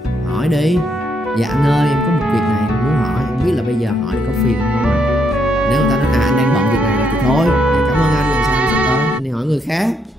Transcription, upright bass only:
0.05 B1
0.76 F#2
1.49 B1
2.21 F#2
2.68 B1
3.40 F#2
4.12 B1
4.83 C#2
5.31 F#1
6.03 C#2
6.75 F#1
7.47 C#2
7.95 F#1
8.67 C#2

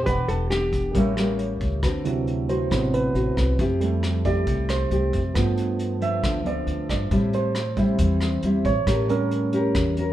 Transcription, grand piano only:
0.03 G4 B4
0.07 D5 F#5
0.92 G4 A#4
0.96 C#5 E5
2.04 C3 E3 F#3
2.49 C5
2.71 C3 E3 F#3 B3
2.94 B4
3.80 G3 A3
4.25 D5
4.70 C5
5.34 F3 A3 B3
6.02 E5
6.47 D5
6.90 D5
7.34 C5
7.76 G3 C4
8.65 C#5
9.08 G3 C#4 A#4

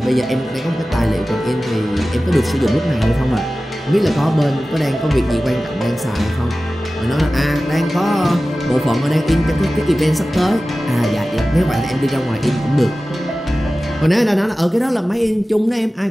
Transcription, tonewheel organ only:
Already playing: A3 B3 G4 B4
3.01 A3 G4 A4
7.21 D3 D4 E4 C5
11.36 D4 E4 C5

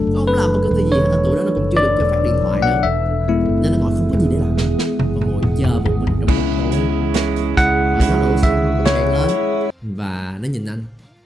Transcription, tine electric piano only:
Already playing: F#3 A3 D4 A4
0.28 B4
0.92 C#5
1.77 D5
2.62 F#5
2.83 E5
3.28 G#3 B3 E4
6.27 G#3 C#4 E4
7.57 G#3 C#4 E4 F#5
8.43 E5
8.86 C#5

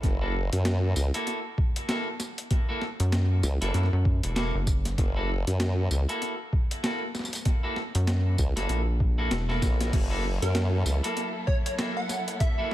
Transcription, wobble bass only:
0.03 F#1
0.52 F#2
0.96 C#2
3.43 C#2
3.62 F#1
4.98 F#1
5.47 F#2
5.91 C#2
8.38 C#2
8.57 F#1
9.62 A#1
9.93 F#1
10.42 F#2
10.86 C#2

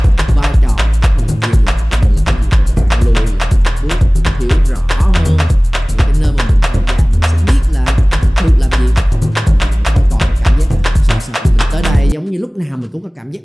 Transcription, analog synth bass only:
Already playing: A1
0.29 A1
0.54 A1
0.78 A1
1.18 A2
1.53 A1
1.92 A1
2.28 A1
2.52 A1
2.77 A1
3.16 E1
3.51 E1
3.90 E1
4.26 E1
4.51 E1
4.75 E1
5.15 E2
5.50 E1
5.89 E1
6.24 E1
6.49 E1
6.74 E1
7.13 E2
7.49 A1
7.87 A1
8.23 A1
8.48 A1
8.72 A1
9.12 A2
9.47 A1
9.86 A1
10.21 A1
10.46 A1
10.71 E1
11.10 A2
11.45 E1
11.84 E1

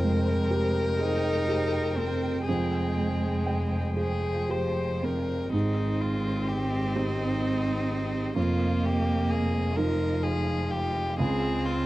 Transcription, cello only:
0.99 D#4
1.98 C4
2.47 G#3
3.94 F3
5.52 C4
8.37 A#3
9.77 F3
11.20 C4

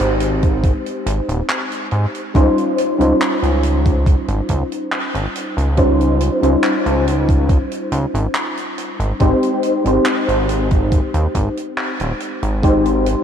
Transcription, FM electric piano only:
Already playing: G#3 C4 D#4 G4 C5
2.34 G3 C#4 D#4 F4 C5
2.98 G3 C#4 D#4 F4 C5
5.77 G3 C#4 D#4 F4 C5
6.41 G3 C#4 D#4 F4 C5
9.20 G#3 C4 D#4 G4 C5
9.84 G#3 C4 D#4 G4 C5
12.63 G#3 C4 D#4 G4 C5

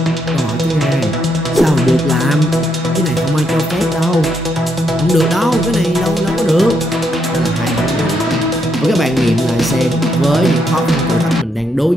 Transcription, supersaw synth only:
0.06 B2 E3 E4
0.38 B2 E3 E4
0.81 B2 E3 E4
1.13 B2 E3 E4
1.45 B2 E3 E4
1.77 B2 E3 E4
2.09 B2 E3 E4
2.52 B2 E3 E4
2.84 B2 E3 E4
3.17 B2 E3 E4
3.49 B2 E3 E4
3.81 B2 E3 E4
4.24 B2 E3 E4
4.56 B2 E3 E4
4.88 B2 E3 E4
5.20 B2 E3 E4
5.52 B2 E3 E4
5.95 B2 E3 E4
6.27 B2 E3 E4
6.60 B2 E3 E4
6.92 B2 E3 E4
7.24 B2 E3 E4
7.78 B2 E3 E4
7.99 B2 E3 E4
8.31 B2 E3 E4
8.63 B2 E3 E4
8.95 B2 E3 E4
9.38 B2 E3 E4
9.70 B2 E3 E4
10.02 B2 E3 E4
10.35 B2 E3 E4
10.67 B2 E3 E4
11.10 B2 E3 E4

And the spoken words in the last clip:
Câu hỏi thứ hai sao được làm? Cái này không ai cho phép đâu. Không được đâu cái này đâu đâu có được. Đó là hai vấn đề lớn. Và các bạn nghiệm lại xem với những khó khăn thử thách mình đang đối